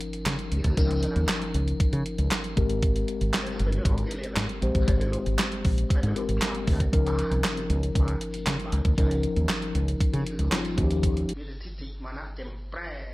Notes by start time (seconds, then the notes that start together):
Already playing: F3 C#4 D#4 A#4
0.01 closed hi-hat
0.13 closed hi-hat
0.26 C#3, snare, clap, closed hi-hat
0.39 closed hi-hat
0.52 C#2, closed hi-hat
0.64 D2, kick, closed hi-hat
0.77 C#2 F3 C#4 D#4 A#4, kick, closed hi-hat
0.91 closed hi-hat
1.03 closed hi-hat
1.16 D#2, closed hi-hat
1.29 snare, clap, closed hi-hat
1.42 closed hi-hat
1.54 C#2, closed hi-hat
1.68 closed hi-hat
1.80 muted fretless electric bass stroke, kick, closed hi-hat
1.93 C#3, closed hi-hat
2.06 closed hi-hat
2.18 C#2, closed hi-hat
2.31 snare, clap, closed hi-hat
2.44 closed hi-hat
2.56 G#1 G#3 C4 G4 A#4, kick, closed hi-hat
2.70 closed hi-hat
2.82 kick, closed hi-hat
2.96 closed hi-hat
3.08 closed hi-hat
3.21 G#1, closed hi-hat
3.34 snare, clap, closed hi-hat
3.47 closed hi-hat
3.59 G1, closed hi-hat
3.72 closed hi-hat
3.85 G#1, kick, closed hi-hat
3.98 closed hi-hat
4.11 closed hi-hat
4.24 closed hi-hat
4.36 G#2, snare, clap, closed hi-hat
4.49 closed hi-hat
4.62 A#1 G#3 C4 G4 C5, closed hi-hat
4.75 A1, kick, closed hi-hat
4.88 G#1, kick, closed hi-hat
5.01 closed hi-hat
5.13 closed hi-hat
5.26 G#1, closed hi-hat
5.39 snare, clap, closed hi-hat
5.52 closed hi-hat
5.65 A#1, kick, open hi-hat
5.78 closed hi-hat
5.90 muted fretless electric bass stroke, kick, closed hi-hat
6.03 G#2, closed hi-hat
6.16 G#3 C4 G4 A#4, closed hi-hat
6.29 G#1, closed hi-hat
6.42 snare, clap, closed hi-hat
6.55 closed hi-hat
6.67 D2, kick, open hi-hat
6.80 kick, closed hi-hat
6.92 C#2 F3 C#4 D#4 A#4, kick, closed hi-hat
7.06 closed hi-hat
7.19 closed hi-hat
7.31 C2, closed hi-hat
7.44 snare, clap, closed hi-hat
7.57 closed hi-hat
7.70 C#2, closed hi-hat
7.83 closed hi-hat
7.95 C#2, kick, closed hi-hat
8.08 closed hi-hat
8.21 closed hi-hat
8.34 closed hi-hat
8.47 C#3, snare, clap, closed hi-hat
8.60 closed hi-hat
8.72 C#2, closed hi-hat
8.85 D2, kick, closed hi-hat
8.97 C#2 F3 C#4 D#4 A#4, kick, closed hi-hat
9.11 closed hi-hat
9.23 closed hi-hat
9.36 D#2, closed hi-hat
9.49 snare, clap, closed hi-hat
9.62 closed hi-hat
9.75 C#2, closed hi-hat
9.88 closed hi-hat
10.01 muted fretless electric bass stroke, kick, closed hi-hat
10.13 C#3, closed hi-hat
10.27 closed hi-hat
10.39 C#2, closed hi-hat
10.51 F3 C#4 D#4 F4, snare, clap, closed hi-hat
10.65 closed hi-hat
10.76 D#2 F3 C#4 D#4 F#4, kick, closed hi-hat
10.84 G4
10.91 closed hi-hat
11.03 kick, closed hi-hat
11.17 closed hi-hat
11.29 closed hi-hat